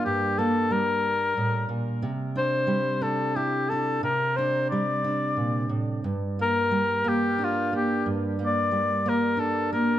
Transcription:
<<
  \new Staff \with { instrumentName = "Cor anglais" } { \time 3/4 \key g \minor \tempo 4 = 90 g'8 a'8 bes'4. r8 | r8 c''4 a'8 g'8 a'8 | bes'8 c''8 d''4. r8 | r8 bes'4 g'8 f'8 g'8 |
r8 d''4 bes'8 a'8 bes'8 | }
  \new Staff \with { instrumentName = "Steel-string acoustic guitar" } { \time 3/4 \key g \minor << { <bes d'>8 bes4 r4. | r8 d'4 d'8 e'8 d'8 | r8 d'4 d'4. | r8 bes4 bes8 d'8 bes8~ |
bes8 bes4 bes8 d'8 bes8 | } \\ { g,4 g4 a,8 bes,8 | c4 g2 | c4 g4 bes,8 a,8 | g,4 g2 |
g,4 g2 | } >> }
>>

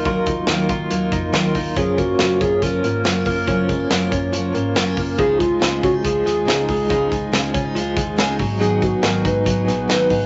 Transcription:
<<
  \new Staff \with { instrumentName = "Soft synth lead" } { \time 4/4 \key des \mixolydian \tempo 4 = 140 bes'4 r2. | aes'8 ges'4 aes'8 bes'4. bes'8~ | bes'4 r2. | aes'8 f'4 ges'8 aes'4. aes'8~ |
aes'4 r2. | aes'8 ges'8 bes'8 ces''2~ ces''8 | }
  \new Staff \with { instrumentName = "Steel-string acoustic guitar" } { \time 4/4 \key des \mixolydian <ees ges ees' f' bes'>8 <ees' f' bes'>8 <ees ges ees' f' bes'>8 <ees' f' bes'>8 <ges ees' f' bes'>8 <ees' f' bes'>8 <ees ges ees' f' bes'>8 <ees' f' bes'>8 | <ges des' f' bes'>8 <des' f' bes'>8 <ges des' f' bes'>8 <des' f' bes'>8 <ges des' f' bes'>8 <des' f' bes'>8 <ges des' f' bes'>8 <des' f' bes'>8 | <ges des' f' bes'>8 <des' f' bes'>8 <ges des' f' bes'>8 <des' f' bes'>8 <ges des' f' bes'>8 <des' f' bes'>8 <ges des' f' bes'>8 <des' f' bes'>8 | <des aes ees' f' aes'>8 <ees' f' aes'>8 <des aes ees' f' aes'>8 <ees' f' aes'>8 <aes ees' f' aes'>8 <ees' f' aes'>8 <des aes ees' f' aes'>8 <ees' f' aes'>8 |
<des aes ees' f' aes'>8 <ees' f' aes'>8 <des aes ees' f' aes'>8 <ees' f' aes'>8 <aes ees' f' aes'>8 <ees' f' aes'>8 <des aes ees' f' aes'>8 <ges ces' ees' aes'>8 | <aes, ees ges ces' ees' aes'>8 <ges ces' ees' aes'>8 <aes, ees ges ces' ees' aes'>8 <ges ces' ees' aes'>8 <ges ces' ees' aes'>8 <ges ces' ees' aes'>8 <aes, ees ges ces' ees' aes'>8 <ges ces' ees' aes'>8 | }
  \new Staff \with { instrumentName = "Clean electric guitar" } { \time 4/4 \key des \mixolydian <ges bes ees' f'>8 ees'8 bes8 f'8 bes8 ees'8 f'8 ees'8 | <f des'>8 bes8 f8 des'8 f8 bes8 ces'16 des'16 bes8 | <f des'>8 aes16 bes16 f8 des'8 f8 bes8 ces'16 des'16 bes8 | <f ees'>8 aes8 f8 des'16 ees'16 f8 aes8 ees'8 aes8 |
<f ees'>8 aes8 f8 des'16 ees'16 f8 aes8 des'16 ees'16 ges8 | <ges ees'>8 ces'8 ges8 ees'8 ges8 ces'8 ees'8 ces'8 | }
  \new Staff \with { instrumentName = "Picked electric bass" } { \clef bass \time 4/4 \key des \mixolydian ees,4 ees,8 ees8 ees,8 f,8 ees,8 ees,8 | ges,,4 ges,,8 ges,8 ges,,8 aes,,8 ges,,8 ges,,8 | ges,,4 ges,,8 ges,8 ges,,8 aes,,8 ges,,8 ges,,8 | des,4 des,8 des8 des,8 ees,8 des,8 des,8 |
des,4 des,8 des8 des,8 ees,8 des,8 aes,,8~ | aes,,4 aes,,8 aes,8 aes,,8 bes,,8 aes,,8 aes,,8 | }
  \new DrumStaff \with { instrumentName = "Drums" } \drummode { \time 4/4 <hh bd>8 <hh bd>8 <hh sn>8 <hh bd>8 hh8 <hh bd>8 <hh sn>8 <hho bd>8 | <hh bd>8 <hh bd>8 <hh sn>8 <hh bd>8 <hh bd>8 hh8 <hh sn>8 <hho bd>8 | <hh bd>8 <hh bd>8 <hh sn>8 <hh bd>8 hh8 hh8 <hh sn>8 <hho bd>8 | <hh bd>8 <hh bd>8 <hh sn>8 <hh bd>8 <hh bd>8 <hh sn>8 <hh sn>8 <hho bd>8 |
<hh bd>8 <hh bd>8 <hh sn>8 <hh bd>8 hh8 <hh bd>8 <hh sn>8 <hho bd>8 | hh8 <hh bd>8 <hh sn>8 <hh bd>8 <hh bd>8 <hh sn>8 <hh sn>8 <hho bd>8 | }
>>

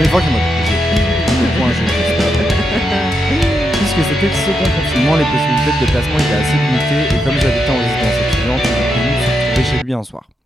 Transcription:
<<
  \new Staff \with { instrumentName = "Lead electric guitar" } { \time 4/4 \key d \lydian \tempo 4 = 98 fis''4 e''4 r4 d''4 | cis''8 fis''4 d''8 cis''4 e''4 | d''8 a''4 gis''8 fis''4 e''4 | d''8 fis''8 d''8 cis''8 d''8 e''8 d''8 fis''8 | }
  \new Staff \with { instrumentName = "Lead electric guitar" } { \time 4/4 \key d \lydian b'4 gis'4 r4 gis'4 | fis'8 a'4 fis'8 fis'4 a'4 | fis'8 d''4 b'8 a'4 a'4 | fis'8 a'8 fis'8 e'8 fis'8 gis'8 fis'8 a'8 | }
  \new Staff \with { instrumentName = "Distorted electric guitar" } { \clef bass \time 4/4 \key d \lydian <e, b, e>2~ <e, b, e>8 <e, b, e>8 <e, b, e>4 | <fis, cis fis>2~ <fis, cis fis>8 <fis, cis fis>8 <fis, cis fis>8 <d a d'>8~ | <d a d'>2 <d a d'>8 <d a d'>4 r8 | <b, fis b>2~ <b, fis b>8 <b, fis b>8 <b, fis b>4 | }
  \new Staff \with { instrumentName = "Distorted electric guitar" } { \clef bass \time 4/4 \key d \lydian <e, b, e>4. <e, b, e>2~ <e, b, e>8 | <fis, cis fis>4. <fis, cis fis>2 <d a d'>8~ | <d a d'>4 <d a d'>2~ <d a d'>8 r8 | <b, fis b>4. <b, fis b>2~ <b, fis b>8 | }
  \new Staff \with { instrumentName = "Picked electric bass" } { \clef bass \time 4/4 \key d \lydian e,,8 e,8 e,,4 e,,8 e,,8 e,,8 e,,8 | fis,,8 fis,8 fis,,4 fis,,8 fis,,8 cis,8 d,8 | d,8 d8 d,4 d,8 d,8 d,8 a,,8 | b,,8 b,8 b,,4 b,,8 b,,8 b,,8 d,8 | }
  \new DrumStaff \with { instrumentName = "Drums" } \drummode { \time 4/4 <cymc bd>4 cymc8 bd8 <cymc sn>4 cymc8 sn16 tomfh16 | <cymc bd>4 cymc8 bd8 <cymc sn>4 cymc8 bd8 | cymc4 cymc8 bd8 <cymc sn>4 cymc8 bd8 | <cymc bd>4 cymc8 bd8 <cymc sn>4 cymc8 bd8 | }
>>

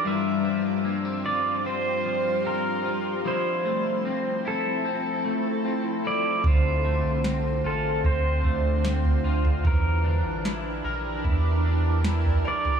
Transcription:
<<
  \new Staff \with { instrumentName = "Synth bell" } { \time 4/4 \key d \minor \tempo 4 = 75 r1 | r1 | r8 a''2~ a''16 r4 r16 | r2. r8 d''8 | }
  \new Staff \with { instrumentName = "Pedal steel guitar" } { \time 4/4 \key d \minor e''4. d''8 c''4 bes'4 | c''4. a'2 d''8 | c''4. a'8 c''2 | bes'2 r4. d''8 | }
  \new Staff \with { instrumentName = "Ambient pad" } { \time 4/4 \key d \minor <g d' f' c''>1 | <f c' e' a'>1 | <d d' f' c''>1 | <e d' g' bes'>1 | }
  \new Staff \with { instrumentName = "Clean electric guitar" } { \time 4/4 \key d \minor <g, f'>8 f8 bes16 c'16 f'8 c'8 f8 c'8 f'8 | <f e'>8 a8 c'8 e'8 c'8 a8 c'8 e'8 | <d f'>8 a8 c'8 f'8 c'8 a8 c'8 f'8 | <e bes'>8 d'8 e'8 bes'8 e'8 d'8 e'8 bes'8 | }
  \new Staff \with { instrumentName = "Analog synth bass" } { \clef bass \time 4/4 \key d \minor r1 | r1 | d,8. c,8. a,,8 d,4. d,8 | e,8. a,,8. bes,,8 e,4. r8 | }
  \new DrumStaff \with { instrumentName = "Drums" } \drummode { \time 4/4 r4 r4 r4 r4 | r4 r4 r4 r4 | <bd tomfh>4 sn4 <bd tomfh>8 bd8 sn16 tomfh8 tomfh16 | <bd tomfh>4 sn4 <bd tomfh>4 sn16 tomfh8 tomfh16 | }
>>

